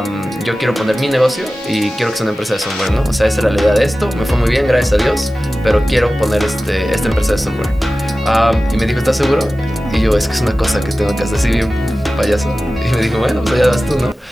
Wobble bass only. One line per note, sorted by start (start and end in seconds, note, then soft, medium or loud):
0.06 0.40 C#2 medium
0.41 0.75 C#2 medium
0.76 1.25 C#2 loud
1.25 1.45 C2 loud
1.47 2.16 C#2 medium
2.88 3.22 C#2 loud
3.23 3.57 C#2 loud
3.59 4.28 C#2 loud
4.29 4.98 C#2 medium
5.00 5.69 C#2 loud
5.70 6.04 C#2 loud
6.06 6.40 C#2 medium
6.41 7.10 C#2 loud
7.12 7.81 C#2 loud
7.82 8.51 C#2 loud
8.53 8.87 C#2 loud
8.88 9.22 C#2 loud
9.23 9.92 C#2 loud
9.94 10.63 C#2 loud
10.64 11.34 C#2 loud
11.35 11.69 C#2 loud
11.70 12.04 C#2 loud
12.06 12.75 C#2 loud
12.76 13.45 C#2 medium
13.47 13.98 C#2 loud
13.99 14.12 C#2 medium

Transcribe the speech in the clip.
yo quiero poner mi negocio y quiero que sea una empresa de software, ¿no? O sea, esa era la idea de esto, me fue muy bien, gracias a Dios, pero quiero poner este, esta empresa de software. Y me dijo, ¿estás seguro? Y yo, es que es una cosa que tengo que hacer así bien payaso. Y me dijo, bueno, pues allá vas tú, ¿no?